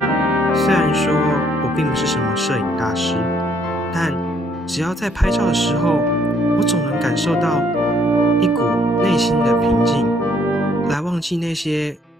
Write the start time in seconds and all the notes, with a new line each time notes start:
0.07 D#2 G3 C4 D#4 G4
0.50 C4
0.91 D4
1.31 C4
1.74 G3 C4 A4
2.19 G4
2.62 F2 F3 A3 C4 A4
5.23 A#1 A#3 A#4 D5
5.65 D5
5.79 D4 D5
6.07 A#1 D5
6.35 D4 D5
6.49 D5
6.90 A1 D#4 C5 D#5 F5
7.32 F4 C5 F5
7.74 A#1 D4 A#4 D5
8.15 A#4 D5
8.57 A#1 A#3 A#4 D5
8.98 A#4 D5
9.38 A#1 A#4 D5
9.79 A#4 D5
10.19 G1 G3 G4 A#4 D5
10.60 A#4 D5
10.73 A#3 A#4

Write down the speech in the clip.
虽然说我并不是什么摄影大师，但只要在拍照的时候，我总能感受到一股内心的平静，来忘记那些。